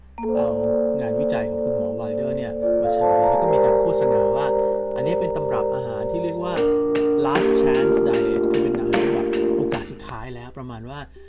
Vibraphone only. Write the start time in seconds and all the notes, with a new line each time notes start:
0.18 A#3
0.23 A4
0.29 C5
0.34 D5
2.62 F4 D5
2.84 A4 F5
3.01 C5 A5
3.23 D5 A#5
3.33 G#3
3.38 G4
3.43 A#4
3.48 C5
6.57 D4 A#4
7.36 A#3 G4
7.76 A3 F4
8.16 A3 F4